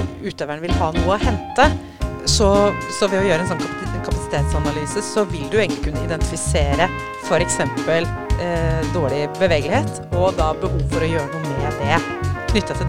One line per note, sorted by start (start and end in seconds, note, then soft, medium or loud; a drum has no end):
0.69 0.81 F2 loud
0.69 0.79 C4 medium
0.69 0.78 D#4 loud
0.69 0.79 D#4 medium
0.69 0.78 F4 medium
0.69 0.79 F4 loud
0.69 kick medium
0.69 snare medium
0.95 1.07 F2 medium
0.95 1.04 C4 loud
0.95 1.05 C4 loud
0.95 1.05 D#4 loud
0.95 1.04 F4 medium
0.95 1.05 F4 loud
0.95 kick medium
0.95 snare medium
1.13 1.23 C6 medium
1.21 1.33 F2 medium
1.21 1.31 C4 medium
1.21 1.32 C4 medium
1.21 1.31 D#4 medium
1.21 1.31 D#4 loud
1.21 1.31 F4 loud
1.21 1.31 F4 medium
1.21 kick medium
1.21 snare medium
1.25 1.38 G#5 medium
1.38 1.49 G5 medium
1.50 1.87 G#5 medium
1.61 1.72 F2 medium
1.61 1.70 C4 medium
1.61 1.70 D#4 medium
1.61 1.69 F4 medium
1.61 1.70 F4 medium
1.61 kick loud
1.61 snare medium
2.00 2.14 A#1 medium
2.00 2.38 G#3 medium
2.00 2.38 C4 medium
2.00 2.38 D#4 medium
2.00 2.39 F4 medium
2.00 kick medium
2.00 hi-hat pedal medium
2.00 ride medium
2.16 muted fretless electric bass stroke soft
2.27 2.52 D#2 medium
2.27 hi-hat pedal medium
2.27 ride medium
2.42 kick medium
2.53 2.78 A#1 medium
2.53 2.91 G#3 medium
2.53 2.92 C4 medium
2.53 2.92 D#4 medium
2.53 2.92 F4 medium
2.53 3.08 C5 loud
2.53 snare medium
2.53 hi-hat pedal medium
2.53 ride medium
2.81 hi-hat pedal medium
2.81 ride medium
2.95 ride medium
3.06 3.16 G#3 medium
3.06 3.16 C4 medium
3.06 3.16 D#4 medium
3.06 3.17 G#4 medium
3.06 3.60 A#4 medium
3.06 hi-hat pedal medium
3.06 ride medium
3.19 3.31 A#1 medium
3.19 3.29 G#3 medium
3.19 3.29 C4 medium
3.19 3.29 D#4 medium
3.19 3.29 F4 medium
3.31 3.78 G#3 medium
3.31 3.78 C4 medium
3.31 3.78 D#4 medium
3.31 3.78 F4 medium
3.31 hi-hat pedal medium
3.31 ride medium
3.46 3.57 A#2 medium
3.46 ride medium
3.58 3.88 G#4 medium
3.58 snare medium
3.58 hi-hat pedal medium
3.58 ride medium
3.73 muted fretless electric bass stroke soft
3.85 3.98 G#1 medium
3.85 4.13 F4 medium
3.85 snare soft
3.85 hi-hat pedal medium
3.85 ride medium
3.97 4.61 G#3 medium
3.97 4.62 C4 medium
3.97 4.62 D#4 medium
3.97 4.62 G#4 medium
3.97 muted fretless electric bass stroke soft
4.11 4.24 A#1 medium
4.11 5.69 D#4 medium
4.11 kick loud
4.11 hi-hat pedal medium
4.11 ride medium
4.25 muted fretless electric bass stroke soft
4.37 4.62 D#2 medium
4.37 hi-hat pedal medium
4.37 ride medium
4.52 kick medium
4.52 snare soft
4.52 ride medium
4.64 4.88 A#1 medium
4.64 snare medium
4.64 hi-hat pedal medium
4.64 ride medium
4.89 5.27 G#3 medium
4.89 5.27 C4 medium
4.89 5.27 D#4 medium
4.89 5.27 F4 medium
4.89 hi-hat pedal medium
4.89 ride medium
5.18 hi-hat pedal medium
5.18 ride medium
5.30 5.41 A#1 medium
5.40 5.78 G#3 medium
5.40 5.79 C4 medium
5.40 5.79 D#4 medium
5.40 5.79 G#4 medium
5.40 hi-hat pedal medium
5.40 ride medium
5.56 5.67 A#2 medium
5.56 ride soft
5.69 snare loud
5.69 hi-hat pedal medium
5.69 ride medium
5.83 muted fretless electric bass stroke soft
5.83 kick medium
5.93 6.07 G#1 medium
5.93 6.12 G#3 medium
5.93 6.13 C4 medium
5.93 6.13 D#4 medium
5.93 6.13 F4 medium
5.93 hi-hat pedal medium
5.93 ride soft
6.08 muted fretless electric bass stroke soft
6.19 6.34 A#1 medium
6.19 6.57 G#3 medium
6.19 6.57 C4 medium
6.19 6.58 D#4 medium
6.19 6.58 G#4 medium
6.19 kick loud
6.19 hi-hat pedal medium
6.19 ride medium
6.35 muted fretless electric bass stroke soft
6.46 6.71 D#2 medium
6.46 hi-hat pedal medium
6.46 ride soft
6.61 kick medium
6.61 snare soft
6.71 6.97 A#1 medium
6.71 7.09 G#3 medium
6.71 7.10 C4 medium
6.71 7.10 D#4 medium
6.71 7.10 G#4 medium
6.71 7.24 C5 loud
6.71 snare medium
6.71 hi-hat pedal medium
6.71 ride medium
6.99 hi-hat pedal medium
6.99 ride medium
7.14 ride medium
7.22 7.34 G#3 medium
7.22 7.34 C4 medium
7.22 7.34 D#4 medium
7.22 7.34 F4 medium
7.22 7.76 A#4 medium
7.22 hi-hat pedal medium
7.22 ride medium
7.36 7.50 A#1 medium
7.36 7.46 G#3 medium
7.36 7.46 C4 medium
7.36 7.47 D#4 medium
7.36 7.47 F4 medium
7.49 7.97 G#3 medium
7.49 7.97 C4 medium
7.49 7.97 D#4 medium
7.49 7.97 F4 medium
7.49 hi-hat pedal medium
7.49 ride medium
7.65 7.76 A#2 medium
7.65 ride medium
7.74 8.00 G#4 medium
7.74 snare medium
7.74 hi-hat pedal medium
7.74 ride medium
7.92 muted fretless electric bass stroke soft
8.00 8.17 G#1 medium
8.00 8.27 F4 medium
8.00 hi-hat pedal medium
8.00 ride medium
8.15 8.29 G#3 medium
8.15 8.29 C4 medium
8.15 8.29 D#4 medium
8.15 8.30 G#4 medium
8.15 muted fretless electric bass stroke soft
8.26 9.85 D#4 medium
8.30 8.42 G#1 medium
8.30 kick loud
8.30 hi-hat pedal medium
8.30 ride medium
8.43 muted fretless electric bass stroke soft
8.55 8.80 C2 medium
8.55 hi-hat pedal medium
8.55 ride medium
8.70 kick medium
8.70 ride medium
8.81 9.06 G#1 medium
8.81 snare medium
8.81 hi-hat pedal medium
8.81 ride medium
9.05 9.45 A#3 medium
9.05 9.45 C#4 medium
9.05 9.45 D#4 medium
9.05 9.45 F#4 medium
9.05 hi-hat pedal medium
9.05 ride medium
9.34 hi-hat pedal medium
9.34 ride medium
9.47 9.59 G#1 medium
9.59 9.98 A#3 medium
9.59 9.98 C#4 medium
9.59 9.98 D#4 medium
9.59 9.98 F#4 medium
9.59 hi-hat pedal medium
9.59 ride medium
9.74 9.86 G#2 medium
9.74 ride medium
9.87 hi-hat pedal medium
9.87 high tom medium
10.00 muted fretless electric bass stroke soft
10.11 10.26 F#1 medium
10.11 10.31 A#3 medium
10.11 10.31 C#4 medium
10.11 10.32 D#4 medium
10.11 10.32 F4 medium
10.11 hi-hat pedal medium
10.11 mid tom medium
10.26 muted fretless electric bass stroke soft
10.26 snare medium
10.37 10.51 G#1 medium
10.37 10.76 A#3 medium
10.37 10.76 C#4 medium
10.37 10.76 D#4 medium
10.37 10.46 F#4 medium
10.37 10.76 G#4 medium
10.37 kick loud
10.37 hi-hat pedal medium
10.37 ride medium
10.52 10.60 D#4 medium
10.52 muted fretless electric bass stroke soft
10.64 10.89 C2 medium
10.64 10.80 D#4 medium
10.64 hi-hat pedal medium
10.64 ride soft
10.80 kick medium
10.90 11.16 G#1 medium
10.90 11.29 A#3 medium
10.90 11.29 C#4 medium
10.90 11.05 C#4 medium
10.90 11.30 D#4 medium
10.90 11.30 F4 medium
10.90 11.08 C5 medium
10.90 snare medium
10.90 hi-hat pedal medium
10.90 ride medium
11.09 11.29 A#4 medium
11.18 hi-hat pedal medium
11.18 ride soft
11.27 11.45 C#5 medium
11.32 ride medium
11.43 11.54 A#3 medium
11.43 11.54 C#4 medium
11.43 11.54 D#4 medium
11.43 11.51 D#4 medium
11.43 11.54 G#4 medium
11.43 11.62 A#4 medium
11.43 hi-hat pedal medium
11.43 ride medium
11.57 11.69 G#1 medium
11.57 11.66 A#3 medium
11.57 11.67 C#4 medium
11.57 11.67 D#4 medium
11.57 11.72 F4 medium
11.57 11.67 F#4 medium
11.57 snare soft
11.62 11.81 G#4 medium
11.69 12.16 A#3 medium
11.69 12.17 C#4 medium
11.69 12.17 D#4 medium
11.69 12.17 F4 medium
11.69 hi-hat pedal medium
11.69 ride medium
11.80 11.95 G#2 medium
11.80 11.99 A#4 medium
11.85 snare soft
11.85 ride medium
11.97 12.18 G#4 medium
11.97 snare medium
11.97 hi-hat pedal medium
11.97 ride medium
12.10 12.24 F4 medium
12.10 muted fretless electric bass stroke soft
12.16 12.33 F#4 medium
12.22 12.36 F#1 medium
12.22 snare soft
12.22 hi-hat pedal medium
12.22 ride medium
12.34 12.88 A#3 medium
12.34 12.88 C#4 medium
12.34 12.88 D#4 medium
12.34 12.52 F4 medium
12.34 12.88 F4 medium
12.34 muted fretless electric bass stroke soft
12.49 12.62 G#1 medium
12.49 12.88 D#4 medium
12.49 12.56 F#4 medium
12.49 kick loud
12.49 hi-hat pedal medium
12.49 ride medium
12.63 12.70 D#4 medium
12.63 muted fretless electric bass stroke soft
12.74 12.88 C2 medium
12.74 12.88 D#4 medium
12.74 hi-hat pedal medium
12.74 ride medium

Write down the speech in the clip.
utøveren vil ha noe å hente. Så, så, ved å gjøre en sånn kapasitetsanalyse, så vil du egentlig kunne identifisere f.eks. Eh, dårlig bevegelighet, og da behov for å gjøre noe med det knytta til